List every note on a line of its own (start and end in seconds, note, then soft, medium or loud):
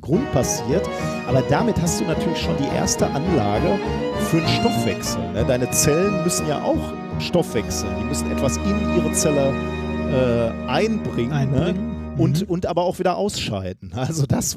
0.13 0.22 D#2 medium
0.13 0.39 D#3 medium
0.13 0.22 D#3 medium
0.13 0.27 F#3 medium
0.13 0.27 D#4 medium
0.13 0.44 F#4 medium
0.13 0.22 F#5 medium
0.28 0.42 A#3 medium
0.28 0.42 F#4 medium
0.41 0.51 D#2 medium
0.41 0.68 D#3 medium
0.41 0.50 D#3 medium
0.41 0.57 F#3 medium
0.41 0.56 D#4 medium
0.41 0.58 G#4 medium
0.41 0.57 G#5 medium
0.56 0.71 A#3 soft
0.56 0.71 F#4 medium
0.56 0.69 A#4 medium
0.56 0.71 A#5 medium
0.70 0.79 D#2 medium
0.70 0.97 D#3 medium
0.70 0.79 D#3 medium
0.70 0.84 F#3 medium
0.70 0.84 D#4 medium
0.70 0.84 B4 medium
0.70 0.86 B5 loud
0.84 1.00 A#3 medium
0.84 1.01 F#4 medium
0.84 1.01 C#5 medium
0.84 1.00 C#6 loud
0.99 1.08 D#2 medium
0.99 1.25 D#3 soft
0.99 1.08 D#3 medium
0.99 1.15 F#3 medium
0.99 1.61 A#3 soft
0.99 1.61 D#4 soft
0.99 1.15 D#4 medium
0.99 1.62 A#4 medium
0.99 1.27 D#5 medium
0.99 1.29 D#6 loud
1.14 1.29 A#3 medium
1.14 1.28 F#4 medium
1.27 1.36 D#2 medium
1.27 1.53 D#3 medium
1.27 1.36 D#3 medium
1.27 1.42 F#3 medium
1.27 1.42 D#4 medium
1.27 1.56 B4 medium
1.27 1.57 B5 loud
1.43 1.57 A#3 medium
1.43 1.57 F#4 medium
1.56 1.65 D#2 medium
1.56 1.82 D#3 medium
1.56 1.64 D#3 medium
1.56 1.71 F#3 medium
1.56 1.71 D#4 medium
1.56 1.65 A#4 medium
1.56 1.85 A#5 medium
1.71 1.85 A#3 medium
1.71 1.85 F#4 medium
1.84 1.93 D#2 medium
1.84 2.10 D#3 medium
1.84 1.93 D#3 medium
1.84 1.98 G#3 medium
1.84 1.98 F4 medium
1.84 2.16 G#4 medium
1.84 2.13 G#5 loud
1.99 2.13 B3 medium
1.99 2.13 D#4 medium
2.12 2.21 D#2 medium
2.12 2.38 D#3 medium
2.12 2.21 D#3 medium
2.12 2.27 G#3 medium
2.12 2.27 F4 medium
2.12 2.29 B4 medium
2.12 2.27 B5 medium
2.27 2.41 B3 medium
2.27 2.42 D#4 medium
2.27 2.44 A#4 medium
2.27 2.41 A#5 medium
2.41 2.49 D#2 medium
2.41 2.66 D#3 medium
2.41 2.50 D#3 medium
2.41 2.54 G#3 medium
2.41 2.54 F4 medium
2.41 2.57 B4 medium
2.41 2.55 B5 loud
2.55 2.69 B3 medium
2.55 2.70 D#4 medium
2.55 2.69 G#4 medium
2.55 2.70 G#5 loud
2.69 2.78 D#2 medium
2.69 2.94 D#3 medium
2.69 2.78 D#3 medium
2.69 2.83 G#3 medium
2.69 3.31 B3 soft
2.69 3.31 F4 soft
2.69 2.84 F4 medium
2.69 3.31 G#4 soft
2.69 2.98 A#4 medium
2.69 2.97 A#5 medium
2.83 2.97 B3 medium
2.83 2.98 D#4 medium
2.97 3.06 D#2 medium
2.97 3.23 D#3 medium
2.97 3.06 D#3 medium
2.97 3.11 G#3 medium
2.97 3.11 F4 medium
2.97 3.06 G#4 medium
2.97 3.26 G#5 loud
3.12 3.26 B3 medium
3.12 3.26 D#4 medium
3.26 3.34 D#2 medium
3.26 3.52 D#3 medium
3.26 3.35 D#3 medium
3.26 3.40 G#3 medium
3.26 3.41 F4 medium
3.26 3.42 F#4 medium
3.26 3.41 F#5 medium
3.40 3.55 B3 medium
3.40 3.55 D#4 medium
3.40 3.55 F4 medium
3.40 3.56 F5 loud
3.54 3.63 D2 loud
3.54 3.81 D3 medium
3.54 3.63 D3 medium
3.54 3.69 G#3 medium
3.54 4.39 A#3 medium
3.54 3.68 F4 medium
3.54 4.40 F4 medium
3.54 3.84 G#4 loud
3.54 4.40 A#4 soft
3.54 3.84 G#5 loud
3.70 3.84 A#3 medium
3.70 3.84 D4 medium
3.82 3.93 D2 medium
3.82 4.11 D3 medium
3.82 3.93 D3 medium
3.82 3.99 G#3 medium
3.82 3.99 F4 medium
3.82 3.97 A#4 medium
3.82 3.99 A#5 loud
3.98 4.13 A#3 medium
3.98 4.13 D4 medium
3.98 4.04 B4 medium
3.98 4.15 B5 loud
4.13 4.22 D2 medium
4.13 4.22 D3 medium
4.13 4.41 D3 medium
4.13 4.27 G#3 medium
4.13 4.28 F4 medium
4.13 4.29 D5 medium
4.13 4.29 D6 loud
4.27 4.42 A#3 medium
4.27 4.42 D4 medium
4.27 4.45 D#5 medium
4.27 4.44 D#6 loud
4.43 4.53 A#1 medium
4.43 4.52 A#2 loud
4.43 4.71 A#2 medium
4.43 4.57 A#3 medium
4.43 5.34 A#3 medium
4.43 4.57 D4 medium
4.43 5.34 D4 soft
4.43 5.34 G#4 soft
4.43 4.89 F5 loud
4.43 4.90 F6 loud
4.58 4.74 G#3 medium
4.58 4.74 F4 medium
4.73 4.83 A#1 medium
4.73 5.02 A#2 medium
4.73 4.82 A#2 medium
4.73 4.90 A#3 medium
4.73 4.89 D4 medium
4.89 5.05 G#3 medium
4.89 5.05 F4 medium
4.89 4.96 D#5 medium
4.89 5.05 D#6 loud
5.04 5.13 A#1 medium
5.04 5.34 A#2 medium
5.04 5.13 A#2 medium
5.04 5.20 A#3 medium
5.04 5.20 D4 medium
5.04 5.13 D5 medium
5.04 5.13 D6 medium
5.20 5.37 G#3 medium
5.20 5.37 F4 medium
5.37 5.67 D#2 medium
5.37 5.45 D#2 medium
5.37 5.46 D#2 medium
5.37 5.53 D#3 medium
5.37 5.53 D#4 medium
5.37 7.08 D#5 loud
5.37 7.08 D#6 loud
5.54 5.71 F#3 medium
5.54 5.70 F#4 medium
5.70 6.01 D#2 medium
5.70 5.78 D#2 medium
5.70 5.87 D#3 medium
5.70 5.87 D#4 medium
5.87 6.04 F#3 medium
5.87 6.04 F#4 medium
6.04 6.12 D#2 medium
6.04 6.35 D#2 medium
6.04 6.12 D#2 medium
6.04 6.20 D#3 medium
6.04 6.20 D#4 medium
6.21 6.39 F#3 medium
6.21 6.39 F#4 medium
6.38 6.71 D#2 soft
6.38 6.46 D#2 medium
6.38 6.47 D#2 medium
6.38 6.57 D#3 medium
6.38 7.18 A#3 soft
6.38 7.18 D#4 soft
6.38 6.57 D#4 medium
6.38 7.19 F#4 soft
6.56 6.74 F#3 medium
6.56 6.75 F#4 medium
6.73 7.07 D#2 medium
6.73 6.82 D#2 medium
6.73 6.83 D#2 medium
6.73 6.92 D#3 medium
6.73 6.92 D#4 medium
6.93 7.12 F#3 medium
6.93 7.12 F#4 medium
7.11 7.46 D#2 medium
7.11 7.19 D#2 medium
7.11 7.20 D#2 medium
7.11 7.31 D#3 medium
7.11 7.31 D#4 medium
7.31 7.49 F#3 medium
7.31 7.50 F#4 medium
7.49 12.03 D#2 medium
7.49 12.02 D#3 medium
7.49 12.03 F#3 medium
7.49 12.04 D#4 medium
7.49 12.02 D#5 medium
7.49 12.02 D#6 loud
7.56 12.09 A#3 medium
7.63 12.17 D#4 medium
7.71 12.24 F#4 medium
7.77 12.30 D#5 medium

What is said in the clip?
Grund passiert, aber damit hast du natürlich schon die erste Anlage für einen Stoffwechsel. Ne? Deine Zellen müssen ja auch Stoff wechseln, die müssen etwas in ihre Zelle äh, einbringen, einbringen. Ne? und, mhm. und aber auch wieder ausscheiden. Also das,